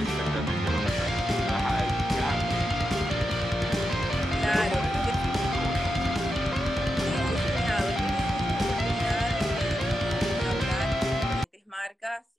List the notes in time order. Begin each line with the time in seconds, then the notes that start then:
0.05 D2 D3 A3 D4, snare
0.26 high tom
0.37 D2 D3 A3
0.47 F2 F3 C4 F4, mid tom
0.57 mid tom
0.67 D#2 D#3 A#3 C5, floor tom
0.78 G#2 G#3 D#4, floor tom
0.86 A#1 A#2 F3 D5, kick, crash
0.91 A#3
0.98 kick
1.08 F5, kick
1.19 kick
1.29 A#2, kick, snare, crash
1.39 kick
1.48 G2 A#2 F3 A#3 G5, kick
1.59 kick
1.69 A#1, kick, crash
1.80 kick
1.90 A#1, kick
2.00 kick
2.10 F1, kick, snare, crash
2.20 kick
2.29 A#1 F5, kick
2.40 kick
2.49 A#1 A#2 F3 A#3, kick, crash
2.61 kick
2.70 A#1, kick
2.81 kick
2.91 D2, kick, snare, crash
3.01 kick
3.10 A#1 A#2 F3 A#3 D5, kick
3.21 kick
3.29 A#1 D5, kick, crash
3.42 kick
3.52 A#1, kick
3.62 kick
3.72 A#1, kick, snare, crash
3.82 kick
3.90 A#1 C5, kick
4.03 kick
4.10 F1 F2 D5, kick, crash
4.14 C3 F3
4.23 kick
4.32 F5, kick
4.43 kick
4.54 F2, kick, snare, crash
4.64 kick
4.71 D2 C3 F3 G5, kick
4.76 F2
4.84 kick
4.94 F1, kick, crash
5.04 kick
5.14 F1, kick
5.24 kick
5.34 C2, kick, snare, crash
5.45 kick
5.53 F1 F5, kick
5.65 kick
5.75 F1 F2 C3 F3, kick, crash
5.85 kick
5.95 F1, kick
6.05 kick
6.15 A1, kick, snare, crash
6.26 kick
6.32 F3 D5
6.36 F1 F2 C3, kick
6.46 kick
6.53 F1 D5, kick, crash
6.66 kick
6.77 F1, kick
6.87 kick
6.97 F1, kick, snare
7.07 high tom
7.14 C2 C5, mid tom
7.27 floor tom
7.35 A#1 A#2 F3 D5, kick, crash
7.40 A#3
7.48 kick
7.56 F5, kick
7.68 kick
7.78 A#2, kick, snare, crash
7.89 kick
7.96 G2 F3 A#3 G5, kick
8.01 A#2
8.09 kick
8.19 A#1, kick, crash
8.29 kick
8.39 A#1, kick
8.50 kick
8.60 F1, kick, snare, crash
8.70 kick
8.78 A#1 F5, kick
8.90 kick
8.99 A#1 A#2 F3 A#3, kick, crash
9.10 kick
9.20 A#1, kick
9.31 kick
9.36 E5, crash
9.40 D2, kick, snare
9.51 kick
9.58 A#1 A#3 D5, kick
9.62 A#2 F3
9.71 kick
9.79 A#1 D5, kick, crash
9.91 kick
10.01 A#1, kick
10.11 kick
10.21 A#1, kick, snare, crash
10.31 kick
10.39 B1 A#4, kick
10.51 kick
10.60 C2 C3 G3 C5, kick, crash
10.64 C4
10.71 kick
10.80 E5, kick
10.92 kick
11.01 C3, kick, snare, crash
11.12 kick
11.22 A#2 C3 G3 C4 G5, kick
11.32 kick